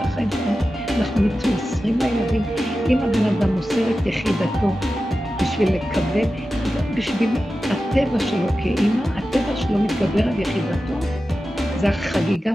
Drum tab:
HH |----p-------p---|----p-------p---|----p-------p---|----p-------p---|
SD |o-o-o-ooo-o-o-o-|o-o-o-ooo-o-o-oo|o-o-o-o-o-o-o-o-|o-o-o-ooo-o-o-oo|
BD |o-------o-------|o-------o-------|o-------o-------|o-------o-------|

HH |----p-------p---|----p-------p---|----p-------p---|----p-------p---|
SD |o-o-o-o-o-o-o-oo|o-o-o-o-o-o-o-o-|o-o-o-o-o-o-o-o-|o-o-o-o-o-o-o-o-|
BD |o-------o-------|o-------o-------|o-------o-------|o-------o-------|

HH |----p-------p---|----p-------p---|----p-------p---|
SD |o-o-o-o-o-o-o-o-|o-o-o-o-o-o-----|o-o-o-o-o-o-o-o-|
BD |o-------o-------|o-------o-------|o-------o-------|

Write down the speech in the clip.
החיים שלנו, אנחנו מתמסרים לילדים. אם הבן אדם מוסר את יחידתו בשביל לקבל, בשביל הטבע שלו כאימא, הטבע שלו מתגבר על יחידתו, זה החגיגה